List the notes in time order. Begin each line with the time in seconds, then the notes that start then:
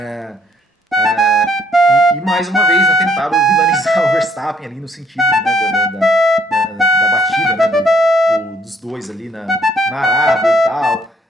0.92 F#5
1.05 A5
1.18 G#5
1.47 G5
1.73 F5
2.27 A#5
2.55 F#5
3.06 G5
3.32 G#5
3.73 F#5
3.86 E5
5.19 F#5
5.32 A5
5.46 G5
5.73 F#5
6.02 E5
6.52 A5
6.80 F#5
7.33 G5
7.45 F#5
7.59 E5
7.73 D5
7.86 E5
9.49 F#5
9.63 A5
9.77 G5
10.03 F#5
10.27 E5
10.35 F#5
10.44 E5
10.82 A5